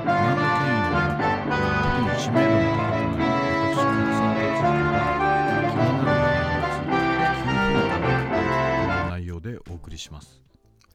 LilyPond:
<<
  \new Staff \with { instrumentName = "Bandoneon" } { \time 4/4 \key g \dorian \tempo 4 = 106 <f' f''>8 <d' d''>4 <f' f''>8 <a' a''>8 <b b'>4 <d' d''>8 | <e' e''>8. <f' f''>16 <e' e''>8 <e' e''>4 <cis' cis''>4 <e' e''>8 | <f' f''>8 <f' f''>8 <g' g''>8. <f' f''>16 <e' e''>8 <d' d''>4 <f' f''>8 | <g' g''>8 <g' g''>8 <bes' bes''>8. <a' a''>16 <g' g''>8 <e' e''>4 <f' f''>8 | }
  \new Staff \with { instrumentName = "String section" } { \time 4/4 \key g \dorian <g bes f'>4. <g bes f'>8 <a b g'>8 <a b g'>4. | <a cis' e'>4. <a cis' e'>8 r8 <a cis' e'>4. | <a d' f'>4. <a d' f'>8 <b d' g'>8 <b d' g'>4. | <c' e' g'>4. <c' e' g'>8 <c' f' a'>8 <f c' a'>4. | }
  \new Staff \with { instrumentName = "Upright piano" } { \clef bass \time 4/4 \key g \dorian << { <g,, g, d g bes f'>4. <d, d g bes f'>8 <g,, g, d a b g'>8 <d, d a b g'>4. | <a,, a, cis e a e'>4. <e,, e, cis e a e'>8 r8 <a,, a, cis e a e'>4. | <d, d f a f'>4. <a,, a, d f a f'>8 <g,, g, d g b g'>8 <d, d g b g'>4. | <c, c e g c' g'>4. <g,, g, e g c' g'>8 <c, c f a c' a'>8 <c, c f a c' a'>4. | } \\ { r2. r8 r32 fis,,32 g,,32 gis,,32 | r1 | r1 | r1 | } >> }
  \new Staff \with { instrumentName = "Cello" } { \clef bass \time 4/4 \key g \dorian d8 bes,4 d8 d8 g,4 b,8 | cis8. d16 cis8 cis4 a,4 cis8 | d8 d8 d8. d16 b,8 b,4 d8 | e8 e8 g8. f16 c8 c4 d8 | }
  \new Staff \with { instrumentName = "Double bass" } { \clef bass \time 4/4 \key g \dorian g,,4. d,8 g,,8 d,4 g,,8 | a,,4. e,,8 r8 a,,4. | d,4. a,,8 g,,8 d,4. | c,4. g,,8 c,8 c,4. | }
>>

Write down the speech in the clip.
何の権威でもなく特に知名度も高くない私唐沢達彦が 気になる話題について9分間で語るという内容でお送りします。